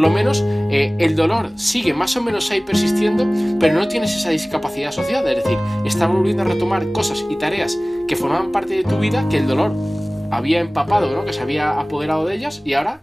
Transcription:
0.00 0.97 D#4 medium
0.05 1.36 G#2 medium
0.05 2.28 G#4 medium
1.37 muted steel-string acoustic guitar stroke medium
1.84 2.67 C4 soft
2.29 2.68 G#4 soft
2.72 4.06 G#3 medium
2.72 3.62 F4 medium
3.17 6.50 C4 soft
3.63 4.98 D#5 loud
4.05 muted steel-string acoustic guitar stroke medium
4.52 5.94 G#4 soft
4.98 5.45 C#5 medium
5.45 6.99 G#2 medium
5.45 6.46 C5 medium
5.94 7.56 F4 soft
6.47 6.98 A#4 medium
6.98 8.85 G#4 medium
6.98 muted steel-string acoustic guitar stroke medium
7.57 8.78 F4 soft
8.20 8.78 C4 soft
8.84 12.69 G#2 medium
8.84 12.71 D#3 medium
8.88 10.87 C4 soft
8.88 10.75 D#4 medium
10.88 12.85 G#4 medium
10.94 12.85 C5 medium
11.00 12.85 F5 medium

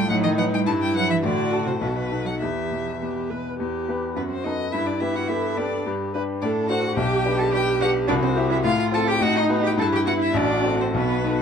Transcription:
0.00 0.10 A2 medium
0.00 0.12 F4 medium
0.00 0.12 A4 medium
0.08 0.65 A2 loud
0.08 0.26 F#3 loud
0.08 0.65 D#4 loud
0.08 0.15 F#5 loud
0.23 0.39 D#3 loud
0.23 0.29 D#5 loud
0.37 0.54 F#3 loud
0.37 0.63 D#4 medium
0.37 0.64 B4 medium
0.37 0.44 F#5 loud
0.52 0.66 G3 loud
0.52 0.59 G5 loud
0.66 1.22 G2 medium
0.66 0.72 A3 medium
0.66 1.21 E4 loud
0.66 0.72 A5 loud
0.81 0.94 G3 medium
0.81 0.95 G5 loud
0.94 1.10 F#3 loud
0.94 1.21 E4 medium
0.94 1.21 B4 medium
0.94 1.09 F#5 loud
1.08 1.24 E3 medium
1.08 1.16 E5 loud
1.22 1.79 A2 medium
1.22 1.65 D3 loud
1.22 1.80 F#4 loud
1.22 1.69 D5 loud
1.52 1.78 F#4 medium
1.52 1.78 A4 medium
1.65 1.71 C3 medium
1.65 1.82 C5 medium
1.80 2.39 B1 medium
1.80 2.24 B2 medium
1.80 2.43 F#4 medium
1.80 1.89 B4 medium
1.87 1.97 A4 medium
1.96 2.27 B4 medium
2.11 2.38 D#4 medium
2.11 2.38 A4 medium
2.24 2.30 F#3 medium
2.24 2.39 F#5 medium
2.39 3.57 E2 medium
2.39 3.28 E3 medium
2.39 2.96 G4 medium
2.39 3.28 E5 medium
2.71 3.19 B2 medium
3.01 3.49 B3 medium
3.01 3.32 G4 medium
3.30 3.60 B2 soft
3.30 3.59 B4 medium
3.60 3.88 E2 medium
3.60 4.13 G4 medium
3.89 4.14 B3 medium
3.89 4.14 G4 soft
3.89 4.15 B4 medium
4.15 4.44 F#2 medium
4.15 4.21 B3 medium
4.15 4.72 F#4 medium
4.15 4.22 B4 medium
4.28 4.35 C4 medium
4.32 4.46 C5 medium
4.43 4.71 B3 soft
4.43 4.51 D#4 medium
4.43 4.71 A4 medium
4.43 4.71 B4 medium
4.43 4.73 D#5 loud
4.71 5.01 G2 medium
4.71 4.87 E4 medium
4.71 5.32 E4 medium
4.71 4.88 E5 loud
4.86 4.98 D4 medium
4.86 5.01 D5 medium
4.99 5.27 B3 medium
4.99 5.15 E4 medium
4.99 5.27 G4 medium
4.99 5.27 B4 medium
4.99 5.17 E5 loud
5.14 5.29 F#4 medium
5.14 5.29 F#5 medium
5.27 5.55 B3 medium
5.27 5.58 E4 medium
5.27 5.55 G4 medium
5.27 5.88 A4 medium
5.27 5.56 B4 medium
5.27 5.59 E5 medium
5.56 5.84 B3 medium
5.56 5.85 D4 medium
5.56 5.84 G4 medium
5.56 5.84 B4 medium
5.56 5.86 D5 loud
5.86 6.13 G2 medium
5.86 6.13 G4 medium
6.14 6.40 D4 medium
6.14 6.40 G4 medium
6.14 6.22 B4 medium
6.14 6.40 B4 medium
6.40 6.69 A2 medium
6.40 6.69 D4 medium
6.40 6.96 A4 medium
6.40 6.50 D5 medium
6.67 6.95 D4 medium
6.67 6.96 F#4 loud
6.67 6.95 F#4 medium
6.67 6.95 C5 medium
6.67 6.96 F#5 loud
6.96 7.24 B1 medium
6.96 7.38 G4 loud
6.96 8.09 G4 loud
6.96 7.41 G5 loud
7.25 7.50 D4 medium
7.25 7.50 G4 medium
7.25 7.51 B4 medium
7.38 7.44 A4 medium
7.38 7.52 A5 loud
7.51 7.78 D4 medium
7.51 7.59 G4 medium
7.51 7.78 G4 medium
7.51 7.78 B4 medium
7.51 7.80 G5 loud
7.80 8.06 D4 medium
7.80 7.88 F#4 loud
7.80 8.06 G4 medium
7.80 8.06 B4 medium
7.80 7.90 F#5 loud
8.08 8.36 C2 loud
8.08 8.13 D4 loud
8.08 8.66 F#4 loud
8.08 8.14 D5 loud
8.22 8.30 C4 medium
8.22 8.50 C5 medium
8.36 8.61 C4 medium
8.36 8.62 E4 medium
8.36 8.62 G4 medium
8.50 8.56 E4 loud
8.50 8.57 E5 loud
8.64 8.92 A2 loud
8.64 8.69 F4 loud
8.64 9.21 F4 medium
8.64 8.78 F5 loud
8.79 8.95 F4 loud
8.79 8.85 F5 loud
8.92 9.18 C4 medium
8.92 9.18 F4 medium
8.92 9.18 A4 medium
8.92 9.09 A4 loud
8.92 8.99 A5 loud
9.07 9.22 G4 loud
9.07 9.24 G5 loud
9.20 9.48 A2 loud
9.20 9.80 D#4 loud
9.20 9.37 F#4 loud
9.20 9.36 F#5 loud
9.36 9.62 D#4 loud
9.36 9.44 D#5 loud
9.49 9.75 B3 medium
9.49 9.75 F#4 medium
9.49 9.75 B4 medium
9.63 9.69 G4 loud
9.63 9.72 G5 loud
9.77 10.05 G2 loud
9.77 10.37 E4 loud
9.77 9.84 A4 loud
9.81 9.86 A5 loud
9.92 9.98 G4 medium
9.92 10.01 G5 loud
10.05 10.32 B3 medium
10.05 10.32 E4 medium
10.05 10.11 F#4 loud
10.05 10.33 B4 medium
10.05 10.13 F#5 loud
10.19 10.33 E4 loud
10.23 10.38 E5 loud
10.34 10.63 A1 loud
10.34 10.78 D4 loud
10.34 10.93 F#4 loud
10.34 10.82 D5 loud
10.64 10.91 C4 medium
10.64 10.91 F#4 medium
10.64 10.92 A4 medium
10.80 10.86 C4 medium
10.80 10.95 C5 medium
10.94 11.23 B1 loud
10.94 11.37 B3 loud
10.94 11.42 F#4 medium
10.94 11.39 B4 loud
11.24 11.42 B3 medium
11.24 11.42 D#4 medium
11.24 11.42 A4 medium
11.38 11.42 F#4 medium

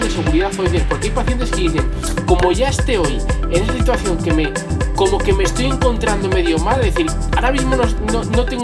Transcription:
0.00 0.11 E1 medium
0.00 8.62 E3 medium
0.00 8.62 D4 medium
0.00 0.14 E4 medium
0.00 8.62 G4 loud
0.00 cross-stick medium
0.00 downlifter medium
0.00 shaker loud
0.15 mid tom medium
0.15 high conga medium
0.15 shaker soft
0.26 0.34 E5 medium
0.26 kick loud
0.26 cross-stick medium
0.26 muted conga soft
0.26 shaker soft
0.41 0.51 G4 loud
0.52 high conga loud
0.52 shaker medium
0.66 0.74 E2 medium
0.66 cross-stick medium
0.66 mid tom medium
0.66 muted conga medium
0.66 low conga medium
0.66 shaker soft
0.77 kick loud
0.77 shaker soft
0.91 cross-stick medium
0.91 mid tom medium
0.91 shaker soft
1.02 1.54 E1 medium
1.02 1.16 A4 medium
1.02 shaker medium
1.17 muted conga soft
1.17 shaker soft
1.27 kick loud
1.27 cross-stick medium
1.27 shaker medium
1.41 1.51 E4 medium
1.41 low conga medium
1.53 1.71 G1 loud
1.53 1.60 E4 medium
1.53 cross-stick medium
1.53 muted conga soft
1.53 shaker medium
1.67 1.77 E4 medium
1.67 shaker soft
1.78 1.88 E1 loud
1.78 1.86 E4 loud
1.78 kick loud
1.78 cross-stick loud
1.78 shaker medium
1.92 2.00 B1 medium
1.92 muted conga medium
2.03 2.13 E1 medium
2.03 2.16 E4 medium
2.03 shaker medium
2.17 cross-stick medium
2.17 mid tom medium
2.17 high conga loud
2.17 shaker soft
2.27 2.36 E5 medium
2.27 kick loud
2.27 muted conga soft
2.27 shaker medium
2.43 2.53 G4 loud
2.43 cross-stick medium
2.54 kick medium
2.54 high conga loud
2.54 shaker loud
2.68 2.75 E2 medium
2.68 mid tom medium
2.68 muted conga medium
2.68 low conga medium
2.68 shaker soft
2.79 kick loud
2.79 cross-stick medium
2.79 mid tom medium
2.79 high conga medium
2.79 shaker medium
2.93 shaker soft
3.04 3.56 E1 medium
3.04 3.18 A4 medium
3.04 cross-stick medium
3.04 low conga loud
3.04 shaker medium
3.18 muted conga soft
3.18 shaker soft
3.29 kick loud
3.29 cross-stick loud
3.29 shaker medium
3.43 3.53 E4 medium
3.54 3.73 G1 loud
3.54 3.62 E4 medium
3.54 muted conga soft
3.54 low conga loud
3.54 shaker medium
3.69 3.79 E4 medium
3.69 cross-stick medium
3.69 shaker soft
3.80 3.89 E1 loud
3.80 3.88 E4 loud
3.80 kick loud
3.80 shaker soft
3.94 4.01 B1 medium
3.94 cross-stick medium
3.94 muted conga medium
4.05 4.15 E1 medium
4.05 4.18 E4 medium
4.05 shaker loud
4.19 mid tom medium
4.19 high conga loud
4.19 shaker soft
4.30 4.38 E5 medium
4.30 kick loud
4.30 cross-stick medium
4.30 muted conga soft
4.30 shaker medium
4.44 4.54 G4 loud
4.56 cross-stick medium
4.56 high conga loud
4.56 shaker medium
4.69 4.77 E2 medium
4.69 mid tom medium
4.69 muted conga soft
4.69 low conga medium
4.69 shaker soft
4.81 kick loud
4.81 cross-stick loud
4.81 shaker medium
4.95 mid tom medium
4.95 shaker soft
5.06 5.58 E1 medium
5.06 5.19 A4 medium
5.06 shaker loud
5.19 cross-stick medium
5.19 muted conga soft
5.19 shaker soft
5.31 kick loud
5.31 shaker medium
5.45 5.55 E4 medium
5.45 cross-stick loud
5.45 low conga loud
5.56 5.74 G1 loud
5.56 5.64 E4 medium
5.56 muted conga soft
5.56 shaker medium
5.71 5.81 E4 medium
5.71 shaker soft
5.81 5.91 E1 medium
5.81 5.89 E4 loud
5.81 kick loud
5.81 cross-stick loud
5.81 shaker medium
5.95 6.03 B1 medium
5.95 muted conga medium
6.07 6.16 E1 medium
6.07 6.20 E4 medium
6.07 cross-stick medium
6.07 shaker loud
6.21 mid tom medium
6.21 high conga medium
6.21 shaker soft
6.32 6.39 E5 medium
6.32 kick loud
6.32 cross-stick medium
6.32 muted conga soft
6.32 shaker soft
6.46 6.56 G4 loud
6.46 shaker soft
6.57 kick medium
6.57 high conga loud
6.57 shaker medium
6.70 6.79 E2 medium
6.70 cross-stick medium
6.70 mid tom medium
6.70 muted conga soft
6.70 low conga medium
6.70 shaker soft
6.82 kick loud
6.82 mid tom medium
6.82 high conga medium
6.82 shaker medium
6.96 cross-stick loud
6.96 shaker soft
7.07 7.59 E1 medium
7.07 7.20 E4 loud
7.07 low conga medium
7.07 shaker loud
7.21 muted conga soft
7.21 shaker soft
7.33 7.45 E4 medium
7.33 kick loud
7.33 cross-stick loud
7.33 shaker soft
7.46 7.57 E5 loud
7.58 7.76 G1 loud
7.58 7.66 E4 medium
7.58 cross-stick medium
7.58 muted conga medium
7.58 low conga medium
7.58 shaker loud
7.72 7.78 G4 loud
7.72 shaker soft
7.83 7.93 E1 medium
7.83 7.91 E4 loud
7.83 kick loud
7.83 cross-stick loud
7.83 shaker soft
7.97 8.05 B1 medium
7.97 muted conga medium
8.08 8.18 E1 medium
8.08 8.21 E4 medium
8.08 cross-stick medium
8.08 shaker loud
8.22 mid tom medium
8.22 high conga medium
8.22 shaker soft
8.33 8.41 E5 medium
8.33 kick loud
8.33 cross-stick medium
8.33 muted conga soft
8.33 shaker medium
8.47 8.58 G4 loud
8.59 high conga loud

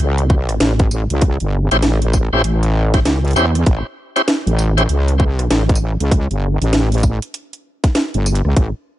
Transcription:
0.00 0.59 C#2 loud
0.18 closed hi-hat soft
0.30 kick loud
0.49 cross-stick medium
0.49 closed hi-hat medium
0.60 1.07 A1 medium
0.60 snare loud
0.60 closed hi-hat medium
0.79 kick loud
0.79 closed hi-hat soft
0.91 tambourine medium
1.10 1.38 C#2 medium
1.10 closed hi-hat medium
1.21 kick loud
1.21 closed hi-hat medium
1.40 1.68 G1 loud
1.40 closed hi-hat soft
1.71 2.29 A1 loud
1.71 1.77 C#4 medium
1.71 1.77 E4 medium
1.71 1.77 G4 medium
1.71 1.77 C5 loud
1.71 closed hi-hat medium
1.82 snare loud
1.82 closed hi-hat medium
2.02 closed hi-hat soft
2.13 kick medium
2.13 tambourine medium
2.32 2.42 A1 loud
2.32 2.42 C#4 loud
2.32 2.42 E4 medium
2.32 2.42 G4 medium
2.32 2.42 C5 loud
2.44 3.03 A1 loud
2.44 closed hi-hat medium
2.63 closed hi-hat soft
2.94 3.00 C#4 medium
2.94 3.00 E4 medium
2.94 3.00 G4 medium
2.94 3.00 C5 medium
2.94 kick loud
2.94 snare soft
2.94 closed hi-hat medium
3.05 3.34 C#2 medium
3.05 snare loud
3.05 closed hi-hat medium
3.25 closed hi-hat soft
3.28 cross-stick soft
3.28 closed hi-hat soft
3.31 closed hi-hat soft
3.33 3.64 E2 loud
3.33 3.46 C#4 medium
3.33 3.46 E4 medium
3.33 3.46 G4 medium
3.33 3.46 C5 loud
3.33 closed hi-hat soft
3.33 tambourine medium
3.55 cross-stick soft
3.55 closed hi-hat medium
3.66 3.83 A1 loud
3.66 kick loud
3.66 closed hi-hat medium
4.16 4.22 C#4 medium
4.16 4.22 E4 medium
4.16 4.22 G4 medium
4.16 4.22 C5 medium
4.16 closed hi-hat soft
4.28 snare loud
4.28 closed hi-hat medium
4.46 4.87 A1 medium
4.46 closed hi-hat soft
4.59 tambourine medium
4.77 4.83 C#4 medium
4.77 4.83 E4 medium
4.77 4.83 G4 medium
4.77 4.83 C5 medium
4.77 closed hi-hat medium
4.89 5.31 C#2 loud
4.89 closed hi-hat medium
5.08 closed hi-hat soft
5.20 kick loud
5.31 5.48 C2 loud
5.39 cross-stick soft
5.39 closed hi-hat soft
5.50 5.97 A1 medium
5.50 snare loud
5.50 closed hi-hat medium
5.69 kick loud
5.69 closed hi-hat soft
5.75 tambourine medium
6.00 6.28 C#2 loud
6.00 closed hi-hat soft
6.11 kick loud
6.11 closed hi-hat medium
6.30 6.58 G1 loud
6.30 closed hi-hat soft
6.61 7.19 A1 loud
6.61 closed hi-hat medium
6.73 snare loud
6.73 closed hi-hat medium
6.92 closed hi-hat soft
6.94 closed hi-hat soft
7.00 kick medium
7.00 closed hi-hat soft
7.00 tambourine medium
7.22 closed hi-hat medium
7.34 closed hi-hat medium
7.53 closed hi-hat soft
7.84 kick loud
7.84 snare soft
7.84 closed hi-hat soft
7.95 snare loud
7.95 closed hi-hat medium
8.14 8.42 G1 loud
8.14 closed hi-hat soft
8.26 cross-stick soft
8.26 tambourine medium
8.35 closed hi-hat medium
8.45 8.54 C#2 loud
8.45 cross-stick soft
8.57 8.73 A1 loud
8.57 kick loud
8.57 closed hi-hat medium

